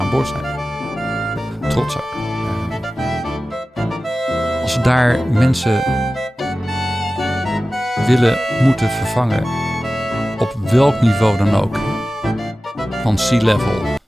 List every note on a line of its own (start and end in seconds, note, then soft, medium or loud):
0.00 0.78 D2 medium
0.00 0.77 C3 medium
0.00 0.78 D3 medium
0.00 0.77 F3 medium
0.00 0.78 A3 medium
0.00 0.38 A4 medium
0.00 0.40 D5 medium
0.04 0.79 D4 medium
0.43 0.55 D5 medium
0.43 0.55 F5 medium
0.55 0.92 A4 medium
0.55 0.94 D5 medium
0.80 1.58 A1 medium
0.80 1.59 A2 medium
0.80 1.57 C3 medium
0.80 1.58 F3 medium
0.80 1.59 A3 medium
0.80 1.59 D4 medium
0.95 1.33 D5 medium
0.95 1.33 F5 medium
1.37 1.49 A#4 medium
1.37 1.49 D5 medium
1.61 1.85 D2 medium
1.61 1.84 C3 medium
1.61 1.85 D3 medium
1.61 1.84 F3 medium
1.61 1.85 A3 medium
1.61 1.85 D4 medium
1.61 1.75 C5 medium
1.61 1.75 E5 medium
1.77 1.89 A4 medium
1.77 1.89 C5 medium
1.89 2.66 A4 medium
1.89 2.66 D5 medium
2.13 2.92 A1 medium
2.13 2.93 A1 medium
2.13 2.92 A2 medium
2.13 2.91 D3 medium
2.13 2.92 E3 medium
2.13 2.93 A3 medium
2.13 2.93 D4 medium
2.13 2.93 E4 medium
2.18 2.93 E4 medium
2.70 2.77 A4 medium
2.70 2.76 E5 medium
2.83 2.89 D5 medium
2.83 2.90 F5 medium
2.96 3.19 E1 medium
2.96 3.19 E2 medium
2.96 3.19 D3 medium
2.96 3.19 E3 medium
2.96 3.19 A3 medium
2.96 3.19 D4 medium
2.96 3.19 E4 medium
2.96 3.22 E5 medium
2.96 3.22 G5 medium
3.23 3.46 D2 medium
3.23 3.46 D3 medium
3.23 3.46 F3 medium
3.23 3.46 A3 medium
3.23 3.46 D4 medium
3.23 3.46 E4 medium
3.23 3.36 A4 medium
3.23 3.36 D5 medium
3.50 3.62 C5 medium
3.50 3.63 E5 medium
3.76 3.99 A1 medium
3.76 3.99 A2 medium
3.76 3.99 D3 medium
3.76 3.99 F3 medium
3.76 3.99 A3 medium
3.76 3.99 D4 medium
3.76 3.99 E4 medium
3.76 3.82 D5 medium
3.76 3.83 F5 medium
3.90 3.96 A#4 medium
3.90 3.96 D5 medium
4.02 4.78 C5 medium
4.02 4.85 E5 medium
4.28 5.04 E2 medium
4.28 5.05 E2 medium
4.28 5.04 C3 medium
4.28 5.05 E3 medium
4.28 5.04 G3 medium
4.28 5.05 A#3 medium
4.28 5.05 C4 medium
4.28 5.05 E4 medium
4.32 5.06 E4 medium
4.82 4.88 G4 medium
4.82 4.89 C5 medium
4.96 5.02 A#4 medium
4.96 5.02 D5 medium
5.07 5.30 E2 medium
5.07 5.30 C3 medium
5.07 5.30 E3 medium
5.07 5.30 G3 medium
5.07 5.30 A#3 medium
5.07 5.31 A#3 medium
5.07 5.31 C4 medium
5.07 5.30 E4 medium
5.07 5.31 E4 medium
5.07 5.21 C5 medium
5.07 5.21 E5 medium
5.33 5.56 F2 medium
5.33 5.57 F2 medium
5.33 5.56 C3 medium
5.33 5.56 F3 medium
5.33 5.56 A3 medium
5.33 5.57 A3 medium
5.33 5.57 C4 medium
5.33 5.56 F4 medium
5.33 5.57 F4 medium
5.33 5.47 C5 medium
5.33 5.47 F5 medium
5.60 6.09 C5 medium
5.60 6.11 G5 medium
5.86 6.09 C2 medium
5.86 6.09 C3 medium
5.86 6.09 F3 medium
5.86 6.09 A3 medium
5.86 6.10 C4 medium
5.86 6.09 F4 medium
5.86 6.10 F4 medium
6.14 6.26 C5 medium
6.14 6.27 E5 medium
6.38 7.14 F#1 medium
6.38 7.14 F#2 medium
6.38 7.13 D3 medium
6.38 7.14 F#3 medium
6.38 7.14 A3 medium
6.38 7.14 D4 medium
6.38 7.14 F#4 medium
6.38 6.51 D5 medium
6.38 6.53 F#5 medium
6.42 7.15 F#4 medium
6.65 7.14 F#5 medium
6.65 7.21 A5 loud
7.18 7.40 F#1 medium
7.18 7.40 F#2 medium
7.18 7.40 D3 medium
7.18 7.40 F#3 medium
7.18 7.40 A3 medium
7.18 7.40 D4 medium
7.18 7.40 F#4 medium
7.18 7.43 D5 medium
7.18 7.43 F#5 medium
7.43 7.66 G#1 medium
7.43 7.67 G#1 medium
7.43 7.66 G#2 medium
7.43 7.66 E3 medium
7.43 7.66 G#3 medium
7.43 7.67 G#3 medium
7.43 7.66 B3 medium
7.43 7.67 B3 medium
7.43 7.67 E4 medium
7.43 7.66 G#4 medium
7.43 7.57 E5 medium
7.43 7.57 A#5 medium
7.71 8.20 B4 medium
7.71 8.26 F#5 medium
7.96 8.19 G#1 medium
7.96 8.20 G#1 medium
7.96 8.19 G#2 medium
7.96 8.19 E3 medium
7.96 8.19 G#3 medium
7.96 8.20 G#3 medium
7.96 8.19 B3 medium
7.96 8.20 B3 medium
7.96 8.20 E4 medium
7.96 8.19 G#4 medium
8.25 8.74 C#5 medium
8.25 8.74 E5 loud
8.48 9.26 A1 medium
8.48 9.26 A2 medium
8.48 9.25 C#3 medium
8.48 9.26 E3 medium
8.48 9.26 A3 medium
8.48 9.26 C#4 medium
8.48 9.26 E4 medium
8.53 9.27 E4 medium
8.77 9.02 E5 medium
8.77 9.02 G5 medium
9.04 9.16 E5 medium
9.04 9.17 A5 medium
9.28 10.07 E1 medium
9.28 10.07 E2 medium
9.28 10.06 C#3 medium
9.28 10.07 E3 medium
9.28 10.07 A3 medium
9.28 10.07 C#4 medium
9.28 10.07 E4 medium
9.28 10.08 E4 medium
9.28 9.36 E5 medium
9.28 9.37 G5 medium
9.45 9.82 A5 medium
9.45 9.82 C#6 medium
9.84 10.34 C#5 medium
9.84 10.34 E5 medium
10.10 10.33 A1 medium
10.10 10.34 A1 medium
10.10 10.34 A2 medium
10.10 10.34 C#3 medium
10.10 10.34 E3 medium
10.10 10.34 A3 medium
10.10 10.34 C#4 medium
10.10 10.34 E4 medium
10.38 10.50 A4 medium
10.38 10.51 C#5 medium
10.62 11.40 E1 medium
10.62 11.41 E1 medium
10.62 11.40 E2 medium
10.62 11.39 C#3 medium
10.62 11.41 C#3 medium
10.62 11.40 E3 medium
10.62 11.41 E3 medium
10.62 11.40 A3 medium
10.62 11.41 A3 medium
10.62 11.02 C#5 medium
10.66 11.03 E5 medium
11.04 11.42 D5 medium
11.04 11.42 F5 medium
11.44 11.67 A1 medium
11.44 11.67 A2 medium
11.44 11.66 C#3 medium
11.44 11.67 E3 medium
11.44 11.67 A3 medium
11.44 11.67 C#4 medium
11.44 11.67 E4 medium
11.44 11.57 C#5 medium
11.44 11.57 E5 medium
11.71 11.93 A1 medium
11.71 11.93 A2 medium
11.71 11.93 D3 medium
11.71 11.93 F3 medium
11.71 11.93 A3 medium
11.71 11.94 D4 medium
11.71 11.93 E4 medium
11.71 11.94 E4 medium
11.71 12.21 A4 medium
11.71 12.26 D5 medium
12.23 12.46 A1 medium
12.23 12.46 A2 medium
12.23 12.46 D3 medium
12.23 12.46 F3 medium
12.23 12.46 A3 medium
12.23 12.46 D4 medium
12.23 12.46 E4 medium
12.23 12.30 E5 medium
12.23 12.31 G5 medium
12.38 12.50 D5 medium
12.38 12.50 F5 medium
12.64 12.70 A#4 medium
12.64 12.71 D5 medium
12.75 13.51 B1 medium
12.75 13.51 B2 medium
12.75 13.50 D3 medium
12.75 13.51 G3 medium
12.75 13.51 B3 medium
12.75 13.52 B3 medium
12.75 13.52 D4 medium
12.75 13.52 G4 medium
12.75 12.83 B4 medium
12.75 12.84 E5 medium
12.79 13.53 G4 medium
12.91 13.03 D5 medium
12.91 13.04 F5 medium
13.18 13.41 C5 medium
13.18 13.42 E5 medium
13.44 13.55 A4 medium
13.44 13.56 C5 medium
13.54 13.77 B1 medium
13.54 13.77 B2 medium
13.54 13.77 D3 medium
13.54 13.77 G3 medium
13.54 13.77 B3 medium
13.54 13.77 D4 medium
13.54 13.77 G4 medium
13.54 13.80 B4 medium
13.59 13.81 D5 medium
13.81 13.97 D2 medium
13.81 13.97 D3 medium
13.81 13.97 F3 medium
13.81 13.97 A3 medium
13.81 13.97 D4 medium
13.81 13.97 F4 medium
13.81 13.97 A4 medium
13.81 13.97 E5 medium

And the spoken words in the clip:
aan boord zijn. Eh, Trots ook. Ehm, als daar mensen willen moeten vervangen op welk niveau dan ook, van C-level